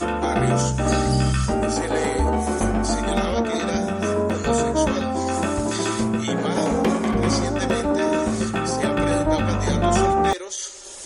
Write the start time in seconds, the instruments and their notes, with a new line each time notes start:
Already playing: upright bass D2, trombone F3, alto saxophone F4
0.01 upright piano B3 D4 F4 A4
0.08 high conga, high timbale
0.22 upright piano B3 D4 F4 A4 G5, high conga
0.36 upright bass C2, upright piano B3 D4 F4 G4 F5, high conga, high timbale, low timbale
0.49 upright piano B3 D4 F4 A4 D5, high conga, high timbale
0.64 high conga
0.78 upright piano A#3 D4 D#4 G4, high conga, high timbale
0.85 upright piano A#3 D4 D#4 G4
0.92 high conga, high timbale
1.05 upright bass C2, high conga
1.20 high conga, high timbale
1.34 high conga, high timbale
1.48 upright bass A1, upright piano A#3 D4 D#4 G4, high conga, low timbale
1.62 upright piano A#3 D4 D#4 G4, high conga, high timbale
1.76 high conga, high timbale
1.90 upright piano B3 C4 D#4 G4, high conga, high timbale
2.04 high conga, high timbale
2.18 upright bass D2, upright piano A5, high timbale
2.25 upright piano B3 C4 D#4 G4
2.32 upright piano F#5, high conga, low timbale
2.46 upright piano A3 C4 D4 F#4 D5, high conga, low timbale
2.61 upright bass G1, upright piano A3 C4 D4 F#4 C5, high conga, low timbale
2.74 upright piano A3 C4 D4 F#4, high conga, low timbale
2.88 upright piano A3 A#3 D4 F4, high conga
3.03 trombone G3, high conga, high timbale
3.09 upright piano A3 A#3 D4 F4
3.17 high conga, high timbale
3.30 upright bass D2, trombone A#3, high conga
3.38 upright piano A3 A#3 D4 F4
3.45 trombone A3, high conga, high timbale
3.52 upright piano A3 A#3 D4 F4
3.59 trombone G3, upright piano A3 A#3 D4 F4, high conga, high timbale
3.73 upright bass F#2, high conga
3.87 high conga, high timbale
4.01 upright piano G#3 A#3 C#4 E4, trombone G#3, high conga, high timbale
4.15 upright piano G#3 A#3 C#4 E4, high conga
4.29 upright piano G#3 A#3 C#4 E4, high conga, high timbale
4.44 upright bass C#2, trombone A#3, low conga, high timbale
4.58 upright piano G#3 A#3 C#4 E4, high conga, low conga, high timbale
4.73 trombone D#4, high conga
4.87 upright bass F2, trombone C#4, high conga, high timbale, low timbale
5.01 trombone C4, high conga, high timbale
5.14 upright piano G3 A3 C4 E4, high conga
5.29 high conga, high timbale
5.36 upright piano G3 A3 C4 E4
5.43 trombone D4, high conga, high timbale
5.57 upright bass A2, high conga
5.65 upright piano G3 A3 C4 E4
5.71 high conga, high timbale
5.78 upright piano G3 A3 C4 E4
5.85 upright piano G3 A3 C4 E4, high conga, high timbale
5.99 upright bass A#2, high conga, low timbale
6.13 high conga, high timbale
6.28 upright piano F3 G#3 C4 C#4, high conga, high timbale
6.38 high timbale
6.42 upright piano F3 G#3 C4 C#4, high conga
6.56 upright piano F3 G#3 C4 C#4, trombone D#4, high conga, high timbale
6.66 high timbale
6.70 upright bass D#2, trombone C4, high conga
6.84 upright piano F3 G3 A#3 C#4, trombone C#4, low conga, low timbale
6.94 low timbale
6.99 trombone F3
7.04 low timbale
7.12 upright bass G#1, trombone A#3, low conga, low timbale
7.23 trombone C#4, low conga, low timbale
7.32 low timbale
7.41 upright piano D3 G3 A#3 C4, trombone C4, high conga
7.51 trombone D4
7.56 trombone C4, high conga, high timbale
7.62 upright piano D3 G3 A#3 C4
7.69 trombone A#3, high conga, high timbale
7.84 upright bass D#2, trombone D4, high conga
7.90 upright piano D3 G3 A#3 C4
7.97 trombone D#4, high conga, high timbale
8.04 upright piano D3 G3 A#3 C4
8.11 upright piano D3 G3 A#3 C4, high conga, high timbale
8.26 upright bass A1, high conga, low timbale
8.40 high conga, high timbale
8.54 upright piano D#3 G3 A3 C4, high timbale
8.68 upright piano D#3 G3 A3 C4, trombone C4, high conga
8.82 upright piano D#3 G3 A3 D4, trombone D4, high conga, high timbale
8.97 upright bass G#1, low conga, high timbale
9.09 upright piano D#3 F#3 C4 D4, high conga, low conga, high timbale
9.25 upright bass G#1, trombone D#4, high conga
9.38 upright bass G1, trombone C4, high conga, high timbale
9.54 high conga, high timbale
9.67 upright piano F3 A3 A#3 D4, high conga
9.82 trombone F4, high conga, high timbale
9.88 upright piano F3 A3 A#3 D4
9.95 trombone G4, high conga, high timbale
10.10 upright bass D2, high conga
10.17 upright piano F3 A3 A#3 D4
10.25 high conga, high timbale